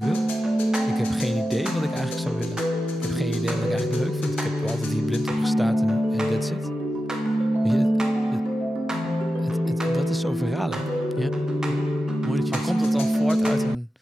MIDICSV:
0, 0, Header, 1, 4, 480
1, 0, Start_track
1, 0, Tempo, 302419
1, 2632, Time_signature, 12, 3, 24, 8
1, 21822, End_track
2, 0, Start_track
2, 0, Title_t, "Marimba"
2, 0, Program_c, 0, 12
2, 0, Note_on_c, 0, 57, 91
2, 0, Note_on_c, 0, 78, 70
2, 225, Note_off_c, 0, 57, 0
2, 461, Note_on_c, 0, 57, 84
2, 705, Note_off_c, 0, 78, 0
2, 712, Note_on_c, 0, 74, 66
2, 944, Note_off_c, 0, 57, 0
2, 1186, Note_on_c, 0, 60, 86
2, 1192, Note_on_c, 0, 79, 73
2, 1423, Note_on_c, 0, 78, 61
2, 1431, Note_off_c, 0, 74, 0
2, 1668, Note_off_c, 0, 60, 0
2, 1910, Note_on_c, 0, 72, 84
2, 1912, Note_off_c, 0, 79, 0
2, 2148, Note_off_c, 0, 78, 0
2, 2159, Note_on_c, 0, 76, 68
2, 2391, Note_off_c, 0, 72, 0
2, 2620, Note_on_c, 0, 52, 93
2, 2860, Note_on_c, 0, 72, 65
2, 2876, Note_off_c, 0, 76, 0
2, 3107, Note_off_c, 0, 52, 0
2, 3358, Note_on_c, 0, 52, 83
2, 3588, Note_off_c, 0, 72, 0
2, 3588, Note_on_c, 0, 69, 66
2, 3836, Note_off_c, 0, 52, 0
2, 4081, Note_on_c, 0, 52, 86
2, 4083, Note_on_c, 0, 71, 77
2, 4294, Note_off_c, 0, 69, 0
2, 4313, Note_on_c, 0, 69, 73
2, 4557, Note_off_c, 0, 52, 0
2, 4791, Note_on_c, 0, 64, 88
2, 4799, Note_off_c, 0, 71, 0
2, 5034, Note_off_c, 0, 69, 0
2, 5042, Note_on_c, 0, 67, 66
2, 5272, Note_off_c, 0, 64, 0
2, 5521, Note_on_c, 0, 50, 91
2, 5744, Note_on_c, 0, 71, 73
2, 5758, Note_off_c, 0, 67, 0
2, 5997, Note_off_c, 0, 50, 0
2, 6227, Note_on_c, 0, 50, 76
2, 6468, Note_off_c, 0, 71, 0
2, 6478, Note_on_c, 0, 67, 64
2, 6709, Note_off_c, 0, 50, 0
2, 6948, Note_on_c, 0, 50, 78
2, 7164, Note_off_c, 0, 67, 0
2, 7184, Note_on_c, 0, 67, 59
2, 7429, Note_off_c, 0, 50, 0
2, 7672, Note_on_c, 0, 62, 86
2, 7906, Note_off_c, 0, 67, 0
2, 7916, Note_on_c, 0, 66, 59
2, 8150, Note_off_c, 0, 62, 0
2, 8380, Note_on_c, 0, 57, 94
2, 8618, Note_on_c, 0, 78, 67
2, 8631, Note_off_c, 0, 66, 0
2, 8863, Note_off_c, 0, 57, 0
2, 9109, Note_on_c, 0, 57, 82
2, 9340, Note_off_c, 0, 78, 0
2, 9346, Note_on_c, 0, 74, 67
2, 9586, Note_off_c, 0, 57, 0
2, 9818, Note_on_c, 0, 50, 79
2, 9823, Note_on_c, 0, 69, 74
2, 10063, Note_off_c, 0, 74, 0
2, 10299, Note_off_c, 0, 50, 0
2, 10535, Note_on_c, 0, 62, 90
2, 10541, Note_off_c, 0, 69, 0
2, 10786, Note_on_c, 0, 66, 64
2, 11016, Note_off_c, 0, 62, 0
2, 11267, Note_on_c, 0, 57, 85
2, 11501, Note_off_c, 0, 66, 0
2, 11742, Note_off_c, 0, 57, 0
2, 11974, Note_on_c, 0, 57, 85
2, 12221, Note_on_c, 0, 74, 71
2, 12454, Note_off_c, 0, 57, 0
2, 12700, Note_on_c, 0, 60, 85
2, 12700, Note_on_c, 0, 79, 68
2, 12937, Note_off_c, 0, 74, 0
2, 12940, Note_on_c, 0, 78, 67
2, 13177, Note_off_c, 0, 60, 0
2, 13416, Note_off_c, 0, 79, 0
2, 13423, Note_on_c, 0, 72, 85
2, 13656, Note_off_c, 0, 78, 0
2, 13661, Note_on_c, 0, 76, 70
2, 13898, Note_off_c, 0, 72, 0
2, 14127, Note_on_c, 0, 52, 94
2, 14376, Note_off_c, 0, 76, 0
2, 14376, Note_on_c, 0, 72, 69
2, 14609, Note_off_c, 0, 52, 0
2, 14852, Note_on_c, 0, 52, 89
2, 15091, Note_on_c, 0, 69, 73
2, 15093, Note_off_c, 0, 72, 0
2, 15332, Note_off_c, 0, 52, 0
2, 15558, Note_on_c, 0, 52, 86
2, 15563, Note_on_c, 0, 71, 72
2, 15781, Note_off_c, 0, 69, 0
2, 15800, Note_on_c, 0, 69, 72
2, 16045, Note_off_c, 0, 52, 0
2, 16288, Note_off_c, 0, 71, 0
2, 16291, Note_on_c, 0, 64, 91
2, 16526, Note_off_c, 0, 69, 0
2, 16535, Note_on_c, 0, 67, 63
2, 16772, Note_off_c, 0, 64, 0
2, 17007, Note_on_c, 0, 50, 96
2, 17255, Note_off_c, 0, 67, 0
2, 17255, Note_on_c, 0, 71, 68
2, 17490, Note_off_c, 0, 50, 0
2, 17729, Note_on_c, 0, 50, 82
2, 17975, Note_off_c, 0, 71, 0
2, 17986, Note_on_c, 0, 67, 70
2, 18212, Note_off_c, 0, 50, 0
2, 18462, Note_on_c, 0, 50, 82
2, 18466, Note_on_c, 0, 69, 72
2, 18681, Note_off_c, 0, 67, 0
2, 18700, Note_on_c, 0, 67, 69
2, 18940, Note_off_c, 0, 50, 0
2, 19169, Note_on_c, 0, 62, 88
2, 19182, Note_off_c, 0, 69, 0
2, 19403, Note_on_c, 0, 66, 67
2, 19419, Note_off_c, 0, 67, 0
2, 19654, Note_off_c, 0, 62, 0
2, 19898, Note_on_c, 0, 57, 84
2, 20131, Note_off_c, 0, 66, 0
2, 20133, Note_on_c, 0, 78, 70
2, 20379, Note_off_c, 0, 57, 0
2, 20613, Note_on_c, 0, 57, 88
2, 20858, Note_off_c, 0, 78, 0
2, 20862, Note_on_c, 0, 74, 64
2, 21097, Note_off_c, 0, 57, 0
2, 21335, Note_on_c, 0, 50, 89
2, 21335, Note_on_c, 0, 69, 77
2, 21577, Note_on_c, 0, 67, 68
2, 21582, Note_off_c, 0, 74, 0
2, 21819, Note_off_c, 0, 50, 0
2, 21822, Note_off_c, 0, 67, 0
2, 21822, Note_off_c, 0, 69, 0
2, 21822, End_track
3, 0, Start_track
3, 0, Title_t, "Kalimba"
3, 0, Program_c, 1, 108
3, 0, Note_on_c, 1, 57, 90
3, 0, Note_on_c, 1, 71, 67
3, 228, Note_off_c, 1, 71, 0
3, 236, Note_on_c, 1, 72, 67
3, 465, Note_on_c, 1, 76, 64
3, 469, Note_off_c, 1, 57, 0
3, 707, Note_on_c, 1, 57, 84
3, 941, Note_on_c, 1, 69, 66
3, 952, Note_off_c, 1, 72, 0
3, 1162, Note_off_c, 1, 69, 0
3, 1181, Note_on_c, 1, 69, 77
3, 1187, Note_off_c, 1, 76, 0
3, 1188, Note_off_c, 1, 57, 0
3, 1422, Note_on_c, 1, 79, 66
3, 1424, Note_off_c, 1, 69, 0
3, 1913, Note_on_c, 1, 60, 81
3, 2147, Note_off_c, 1, 79, 0
3, 2151, Note_on_c, 1, 72, 66
3, 2367, Note_off_c, 1, 60, 0
3, 2387, Note_on_c, 1, 60, 81
3, 2633, Note_on_c, 1, 81, 68
3, 2870, Note_off_c, 1, 60, 0
3, 2872, Note_off_c, 1, 72, 0
3, 2872, Note_on_c, 1, 52, 95
3, 3113, Note_off_c, 1, 81, 0
3, 3122, Note_on_c, 1, 67, 64
3, 3353, Note_off_c, 1, 52, 0
3, 3370, Note_on_c, 1, 71, 67
3, 3597, Note_on_c, 1, 52, 88
3, 3838, Note_off_c, 1, 67, 0
3, 3849, Note_on_c, 1, 64, 67
3, 4068, Note_off_c, 1, 64, 0
3, 4076, Note_off_c, 1, 52, 0
3, 4082, Note_off_c, 1, 71, 0
3, 4087, Note_on_c, 1, 64, 77
3, 4326, Note_on_c, 1, 71, 64
3, 4561, Note_off_c, 1, 64, 0
3, 4804, Note_on_c, 1, 59, 81
3, 5040, Note_off_c, 1, 71, 0
3, 5042, Note_on_c, 1, 64, 69
3, 5279, Note_off_c, 1, 59, 0
3, 5282, Note_on_c, 1, 52, 81
3, 5517, Note_on_c, 1, 72, 65
3, 5756, Note_on_c, 1, 50, 93
3, 5758, Note_off_c, 1, 52, 0
3, 5758, Note_off_c, 1, 64, 0
3, 5995, Note_off_c, 1, 72, 0
3, 5998, Note_on_c, 1, 66, 65
3, 6234, Note_off_c, 1, 50, 0
3, 6237, Note_on_c, 1, 69, 68
3, 6473, Note_on_c, 1, 50, 85
3, 6715, Note_off_c, 1, 66, 0
3, 6716, Note_on_c, 1, 62, 67
3, 6936, Note_off_c, 1, 62, 0
3, 6952, Note_off_c, 1, 50, 0
3, 6954, Note_off_c, 1, 69, 0
3, 6955, Note_on_c, 1, 62, 69
3, 7189, Note_on_c, 1, 69, 66
3, 7432, Note_off_c, 1, 62, 0
3, 7667, Note_on_c, 1, 57, 76
3, 7902, Note_on_c, 1, 62, 65
3, 7909, Note_off_c, 1, 69, 0
3, 8137, Note_on_c, 1, 50, 80
3, 8148, Note_off_c, 1, 57, 0
3, 8385, Note_on_c, 1, 71, 68
3, 8621, Note_off_c, 1, 50, 0
3, 8623, Note_on_c, 1, 57, 92
3, 8624, Note_off_c, 1, 62, 0
3, 8857, Note_on_c, 1, 72, 69
3, 8865, Note_off_c, 1, 71, 0
3, 9104, Note_off_c, 1, 57, 0
3, 9110, Note_on_c, 1, 76, 62
3, 9346, Note_on_c, 1, 57, 84
3, 9580, Note_off_c, 1, 72, 0
3, 9585, Note_on_c, 1, 69, 69
3, 9808, Note_off_c, 1, 69, 0
3, 9824, Note_off_c, 1, 57, 0
3, 9826, Note_off_c, 1, 76, 0
3, 9827, Note_on_c, 1, 69, 84
3, 10065, Note_off_c, 1, 69, 0
3, 10081, Note_on_c, 1, 69, 72
3, 10557, Note_on_c, 1, 50, 80
3, 10789, Note_off_c, 1, 69, 0
3, 10795, Note_on_c, 1, 62, 68
3, 11015, Note_off_c, 1, 50, 0
3, 11034, Note_on_c, 1, 50, 80
3, 11276, Note_on_c, 1, 71, 67
3, 11505, Note_off_c, 1, 50, 0
3, 11506, Note_off_c, 1, 62, 0
3, 11519, Note_on_c, 1, 57, 94
3, 11746, Note_off_c, 1, 71, 0
3, 11750, Note_on_c, 1, 72, 72
3, 11987, Note_off_c, 1, 57, 0
3, 11993, Note_on_c, 1, 76, 65
3, 12222, Note_on_c, 1, 57, 83
3, 12458, Note_on_c, 1, 69, 69
3, 12462, Note_off_c, 1, 72, 0
3, 12678, Note_off_c, 1, 69, 0
3, 12697, Note_on_c, 1, 69, 78
3, 12698, Note_off_c, 1, 57, 0
3, 12703, Note_off_c, 1, 76, 0
3, 12936, Note_off_c, 1, 69, 0
3, 12941, Note_on_c, 1, 79, 73
3, 13421, Note_on_c, 1, 60, 83
3, 13656, Note_off_c, 1, 79, 0
3, 13877, Note_off_c, 1, 60, 0
3, 13896, Note_on_c, 1, 60, 89
3, 14131, Note_on_c, 1, 81, 67
3, 14365, Note_on_c, 1, 52, 98
3, 14374, Note_off_c, 1, 60, 0
3, 14612, Note_off_c, 1, 81, 0
3, 14616, Note_on_c, 1, 67, 75
3, 14845, Note_on_c, 1, 71, 71
3, 14848, Note_off_c, 1, 52, 0
3, 15078, Note_on_c, 1, 52, 87
3, 15323, Note_on_c, 1, 64, 70
3, 15334, Note_off_c, 1, 67, 0
3, 15536, Note_off_c, 1, 64, 0
3, 15555, Note_on_c, 1, 64, 74
3, 15565, Note_off_c, 1, 52, 0
3, 15568, Note_off_c, 1, 71, 0
3, 15797, Note_on_c, 1, 71, 71
3, 16044, Note_off_c, 1, 64, 0
3, 16281, Note_on_c, 1, 59, 83
3, 16522, Note_on_c, 1, 64, 73
3, 16525, Note_off_c, 1, 71, 0
3, 16765, Note_on_c, 1, 52, 79
3, 16767, Note_off_c, 1, 59, 0
3, 16998, Note_on_c, 1, 72, 69
3, 17243, Note_on_c, 1, 50, 89
3, 17248, Note_off_c, 1, 64, 0
3, 17249, Note_off_c, 1, 52, 0
3, 17486, Note_off_c, 1, 72, 0
3, 17491, Note_on_c, 1, 66, 67
3, 17727, Note_on_c, 1, 69, 62
3, 17729, Note_off_c, 1, 50, 0
3, 17972, Note_on_c, 1, 50, 85
3, 18213, Note_off_c, 1, 66, 0
3, 18215, Note_on_c, 1, 62, 72
3, 18440, Note_off_c, 1, 62, 0
3, 18452, Note_off_c, 1, 69, 0
3, 18454, Note_off_c, 1, 50, 0
3, 18459, Note_on_c, 1, 62, 75
3, 18696, Note_on_c, 1, 69, 70
3, 18938, Note_off_c, 1, 62, 0
3, 19173, Note_on_c, 1, 57, 83
3, 19414, Note_on_c, 1, 62, 75
3, 19418, Note_off_c, 1, 69, 0
3, 19652, Note_on_c, 1, 50, 84
3, 19656, Note_off_c, 1, 57, 0
3, 19891, Note_on_c, 1, 71, 66
3, 20136, Note_off_c, 1, 50, 0
3, 20136, Note_on_c, 1, 57, 89
3, 20137, Note_off_c, 1, 62, 0
3, 20375, Note_off_c, 1, 71, 0
3, 20378, Note_on_c, 1, 72, 67
3, 20614, Note_on_c, 1, 76, 67
3, 20618, Note_off_c, 1, 57, 0
3, 20858, Note_on_c, 1, 57, 86
3, 21098, Note_on_c, 1, 69, 68
3, 21100, Note_off_c, 1, 72, 0
3, 21318, Note_off_c, 1, 69, 0
3, 21337, Note_on_c, 1, 69, 81
3, 21339, Note_off_c, 1, 76, 0
3, 21340, Note_off_c, 1, 57, 0
3, 21571, Note_off_c, 1, 69, 0
3, 21590, Note_on_c, 1, 69, 68
3, 21822, Note_off_c, 1, 69, 0
3, 21822, End_track
4, 0, Start_track
4, 0, Title_t, "Drums"
4, 232, Note_on_c, 9, 70, 65
4, 391, Note_off_c, 9, 70, 0
4, 459, Note_on_c, 9, 70, 81
4, 618, Note_off_c, 9, 70, 0
4, 703, Note_on_c, 9, 39, 22
4, 861, Note_off_c, 9, 39, 0
4, 941, Note_on_c, 9, 70, 66
4, 1099, Note_off_c, 9, 70, 0
4, 1178, Note_on_c, 9, 39, 68
4, 1181, Note_on_c, 9, 70, 76
4, 1337, Note_off_c, 9, 39, 0
4, 1340, Note_off_c, 9, 70, 0
4, 1663, Note_on_c, 9, 70, 64
4, 1821, Note_off_c, 9, 70, 0
4, 1908, Note_on_c, 9, 70, 81
4, 2067, Note_off_c, 9, 70, 0
4, 2395, Note_on_c, 9, 70, 58
4, 2554, Note_off_c, 9, 70, 0
4, 2631, Note_on_c, 9, 70, 77
4, 2640, Note_on_c, 9, 39, 62
4, 2790, Note_off_c, 9, 70, 0
4, 2798, Note_off_c, 9, 39, 0
4, 3115, Note_on_c, 9, 70, 56
4, 3273, Note_off_c, 9, 70, 0
4, 3357, Note_on_c, 9, 70, 80
4, 3516, Note_off_c, 9, 70, 0
4, 3608, Note_on_c, 9, 39, 20
4, 3766, Note_off_c, 9, 39, 0
4, 3845, Note_on_c, 9, 70, 57
4, 4004, Note_off_c, 9, 70, 0
4, 4089, Note_on_c, 9, 70, 77
4, 4090, Note_on_c, 9, 39, 64
4, 4247, Note_off_c, 9, 70, 0
4, 4249, Note_off_c, 9, 39, 0
4, 4577, Note_on_c, 9, 70, 59
4, 4736, Note_off_c, 9, 70, 0
4, 4804, Note_on_c, 9, 70, 76
4, 4963, Note_off_c, 9, 70, 0
4, 5278, Note_on_c, 9, 70, 60
4, 5437, Note_off_c, 9, 70, 0
4, 5523, Note_on_c, 9, 70, 78
4, 5530, Note_on_c, 9, 39, 58
4, 5681, Note_off_c, 9, 70, 0
4, 5689, Note_off_c, 9, 39, 0
4, 5766, Note_on_c, 9, 39, 19
4, 5925, Note_off_c, 9, 39, 0
4, 5998, Note_on_c, 9, 70, 60
4, 6156, Note_off_c, 9, 70, 0
4, 6236, Note_on_c, 9, 70, 76
4, 6247, Note_on_c, 9, 39, 19
4, 6395, Note_off_c, 9, 70, 0
4, 6406, Note_off_c, 9, 39, 0
4, 6704, Note_on_c, 9, 70, 59
4, 6721, Note_on_c, 9, 39, 20
4, 6862, Note_off_c, 9, 70, 0
4, 6880, Note_off_c, 9, 39, 0
4, 6947, Note_on_c, 9, 70, 76
4, 6963, Note_on_c, 9, 39, 63
4, 7105, Note_off_c, 9, 70, 0
4, 7121, Note_off_c, 9, 39, 0
4, 7427, Note_on_c, 9, 70, 62
4, 7448, Note_on_c, 9, 39, 21
4, 7586, Note_off_c, 9, 70, 0
4, 7606, Note_off_c, 9, 39, 0
4, 7672, Note_on_c, 9, 70, 68
4, 7831, Note_off_c, 9, 70, 0
4, 8154, Note_on_c, 9, 70, 62
4, 8313, Note_off_c, 9, 70, 0
4, 8384, Note_on_c, 9, 39, 57
4, 8543, Note_off_c, 9, 39, 0
4, 9349, Note_on_c, 9, 39, 19
4, 9507, Note_off_c, 9, 39, 0
4, 9842, Note_on_c, 9, 39, 64
4, 10001, Note_off_c, 9, 39, 0
4, 11270, Note_on_c, 9, 39, 57
4, 11429, Note_off_c, 9, 39, 0
4, 12227, Note_on_c, 9, 39, 20
4, 12385, Note_off_c, 9, 39, 0
4, 12706, Note_on_c, 9, 39, 69
4, 12865, Note_off_c, 9, 39, 0
4, 14124, Note_on_c, 9, 39, 65
4, 14282, Note_off_c, 9, 39, 0
4, 15083, Note_on_c, 9, 39, 20
4, 15242, Note_off_c, 9, 39, 0
4, 15567, Note_on_c, 9, 39, 61
4, 15726, Note_off_c, 9, 39, 0
4, 17030, Note_on_c, 9, 39, 60
4, 17189, Note_off_c, 9, 39, 0
4, 17987, Note_on_c, 9, 39, 22
4, 18146, Note_off_c, 9, 39, 0
4, 18230, Note_on_c, 9, 39, 20
4, 18389, Note_off_c, 9, 39, 0
4, 18464, Note_on_c, 9, 39, 62
4, 18623, Note_off_c, 9, 39, 0
4, 19191, Note_on_c, 9, 39, 21
4, 19350, Note_off_c, 9, 39, 0
4, 19424, Note_on_c, 9, 39, 24
4, 19583, Note_off_c, 9, 39, 0
4, 19895, Note_on_c, 9, 70, 83
4, 19905, Note_on_c, 9, 39, 70
4, 20054, Note_off_c, 9, 70, 0
4, 20064, Note_off_c, 9, 39, 0
4, 20375, Note_on_c, 9, 70, 63
4, 20534, Note_off_c, 9, 70, 0
4, 20623, Note_on_c, 9, 70, 78
4, 20782, Note_off_c, 9, 70, 0
4, 20864, Note_on_c, 9, 39, 22
4, 21022, Note_off_c, 9, 39, 0
4, 21109, Note_on_c, 9, 70, 64
4, 21267, Note_off_c, 9, 70, 0
4, 21349, Note_on_c, 9, 70, 78
4, 21361, Note_on_c, 9, 39, 67
4, 21508, Note_off_c, 9, 70, 0
4, 21520, Note_off_c, 9, 39, 0
4, 21822, End_track
0, 0, End_of_file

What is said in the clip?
wil. Ik heb geen idee wat ik eigenlijk zou willen. Ik heb geen idee wat ik eigenlijk leuk vind. Ik heb altijd hier blind op gestaard en, en that's it. Weet je, het, het, het, het- dat is zo verraderlijk. Mooi dat je Maar dat komt het dan voort uit een